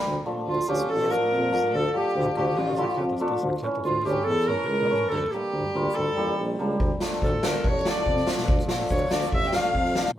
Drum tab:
SD |----------------|----------------|----------------|----------------|
BD |----------------|----------------|----------------|----------------|

SD |--oo--o---o--ooo|--oo--o--oo--ooo|
BD |o---o---o---o---|o---o---o---o---|